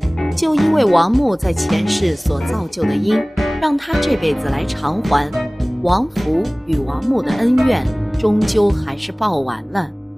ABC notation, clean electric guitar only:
X:1
M:4/4
L:1/16
Q:1/4=107
K:E
V:1 name="Clean electric guitar"
z [=DFG] z2 [DFG] z [DFG] z4 [DFG] z [DFG] z2 | z [=DFB] z2 [DFG] z [DFG] z [DFG]2 z2 [DFB]2 z2 | z16 | z16 |]